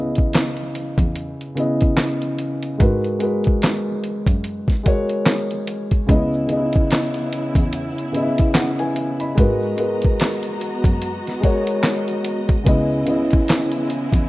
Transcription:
Already playing: C#2 C#3 B3 E4 D#5
0.15 kick, closed hi-hat
0.33 snare, clap, closed hi-hat
0.57 closed hi-hat
0.75 closed hi-hat
0.98 E2, kick, closed hi-hat
1.16 closed hi-hat
1.41 closed hi-hat
1.55 C#3 B3 E4, closed hi-hat
1.59 D#5
1.81 kick, closed hi-hat
1.97 snare, clap, closed hi-hat
2.22 closed hi-hat
2.39 closed hi-hat
2.63 closed hi-hat
2.78 G#2 G#3 F#4 A#4, kick, closed hi-hat
2.82 B4
3.04 closed hi-hat
3.19 G#3 F#4 A#4, closed hi-hat
3.23 B4
3.44 kick, closed hi-hat
3.62 snare, clap, closed hi-hat
4.04 closed hi-hat
4.27 F#2, kick, closed hi-hat
4.44 closed hi-hat
4.68 kick, snare, closed hi-hat
4.83 G#3 F#4 A#4, kick, closed hi-hat
4.88 C#5
5.09 closed hi-hat
5.26 snare, clap, closed hi-hat
5.51 closed hi-hat
5.67 closed hi-hat
5.91 kick, closed hi-hat
6.07 C#2 C#3 B3 E4, kick, closed hi-hat, shaker
6.11 D#5
6.33 shaker
6.47 C#3 B3 D#4, closed hi-hat, shaker
6.52 D#5
6.57 E4
6.73 kick, closed hi-hat, shaker
6.91 snare, clap, closed hi-hat, shaker
7.14 closed hi-hat, shaker
7.33 closed hi-hat, shaker
7.55 E2, kick, closed hi-hat, shaker
7.73 closed hi-hat, shaker
7.97 closed hi-hat, shaker
8.12 C#3 B3 E4, closed hi-hat
8.16 D#5
8.23 E5
8.38 kick, closed hi-hat, shaker
8.54 F#5, snare, clap, closed hi-hat, shaker
8.79 B4 G#5, closed hi-hat, shaker
8.96 closed hi-hat
9.20 D#5 B5, closed hi-hat, shaker
9.35 G#2 G#3 B3 F#4 A#4 D#5 A#5, kick, closed hi-hat, shaker
9.39 B4
9.61 shaker
9.76 G#3 F#4 A#4, closed hi-hat, shaker
9.81 B4
10.02 kick, closed hi-hat, shaker
10.20 snare, clap, closed hi-hat, shaker
10.43 closed hi-hat, shaker
10.61 closed hi-hat, shaker
10.84 F#2, kick, closed hi-hat, shaker
11.02 closed hi-hat, shaker
11.26 snare, closed hi-hat, shaker
11.40 G#3 F#4 A#4, kick, closed hi-hat
11.45 C#5
11.67 closed hi-hat, shaker
11.83 snare, clap, closed hi-hat, shaker
12.08 closed hi-hat, shaker
12.25 closed hi-hat
12.49 kick, closed hi-hat, shaker
12.64 C#2 C#3 G#3 B3 E4, kick, closed hi-hat, shaker
12.68 D#5
12.91 shaker
13.05 C#3 B3 E4, closed hi-hat, shaker
13.09 D#5
13.31 kick, closed hi-hat, shaker
13.48 snare, clap, closed hi-hat, shaker
13.72 closed hi-hat, shaker
13.90 closed hi-hat, shaker
14.13 E2, kick, closed hi-hat, shaker

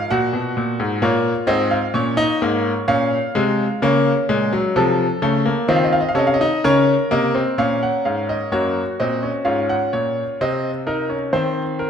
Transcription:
Already playing: F3 F5
0.10 A#2 F#4 F#5
0.33 B2
0.57 A#2
0.80 G#2
1.02 A#2 A#3 F4 C#5
1.47 G#2 C4 D#5
1.71 F5
1.94 A#2 C#4 C#5
2.17 D#4
2.42 G#2 A#3
2.88 A#2 C#4 F5
3.35 C3 G#3
3.82 C#3 A#3 C#4
4.29 A#2 G#3
4.53 F#3
4.76 C3 F3 A4
5.22 C#3 A3
5.46 A#3
5.68 D#3 C4 F4 D#5
5.76 F5
5.84 D#5
5.93 F5
6.01 D#5
6.09 F5
6.15 C3 C#4 A4 D#5
6.27 F5
6.34 D#5
6.41 D#4
6.64 C#3 C#4 A#4 C#5
7.11 C3 A#3 D#5
7.35 C4
7.58 A#2 C#4 F5
7.83 F#5
8.05 G#2 F5
8.29 D#5
8.52 F#2 A#3 F#4 C#5
9.00 A#2 C4 D#5
9.23 C#4
9.45 G#2 C#4 F4 F5
9.69 F#5
9.93 A#2 C#5
10.41 C3 C4 D#5
10.87 D#4 A#4
11.09 C#4
11.33 D#3 C4 C5
11.79 A#4

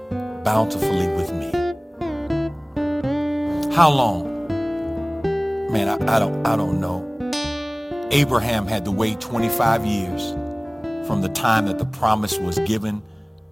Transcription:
0.11 G2 B3
0.57 D4
0.82 D3 G4
1.29 E4
1.54 D2 F4
2.01 D4
2.30 D3 E4
2.77 D4
3.04 C3 D4
3.79 E3
4.25 A#3
4.50 G2 E4
4.97 A#3
5.24 E3 G4
5.73 E4
6.00 G2 D3 B3 D4
6.47 D4
6.72 D3
7.20 B3
7.33 D4
7.44 D2
7.91 F4
8.17 D3
8.66 D4
8.92 G2 B3
9.39 F4
9.66 D3
10.12 D4
10.36 D2
10.84 E4
11.11 D3
11.57 D4
11.82 C3
12.32 G4
12.57 E3 G4

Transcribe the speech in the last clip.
bountifully with me. How long? Man, I, I, don't, I don't know. Abraham had to wait 25 years from the time that the promise was given